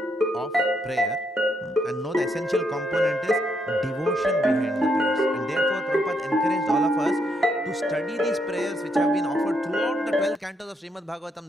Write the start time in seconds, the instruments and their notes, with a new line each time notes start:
Already playing: toy piano F4 C5
0.21 toy piano A4
0.54 toy piano F5
0.59 toy piano C5
0.97 toy piano F5
1.37 toy piano C5
1.76 toy piano A4
2.13 woodwind section A3 F4 C5, toy piano F4
2.53 toy piano A4
2.93 toy piano C5
3.29 toy piano A4 F5
3.68 toy piano C5
4.06 toy piano A4
4.25 toy piano D5
4.42 woodwind section G3 D#4 C5, toy piano C4 D#5
4.81 toy piano D#4
5.00 toy piano C5
5.18 toy piano G4 C5
5.56 toy piano C5
5.94 toy piano G4
6.32 toy piano D#4
6.69 woodwind section F3 D4 A#4, toy piano D4
7.06 toy piano F4
7.43 toy piano A#4 F5
7.82 toy piano D5
8.19 toy piano A#4 D5
8.58 toy piano F4
8.96 woodwind section E3 C5, toy piano D4 D5
9.35 toy piano E4
9.73 toy piano C5
10.13 toy piano D5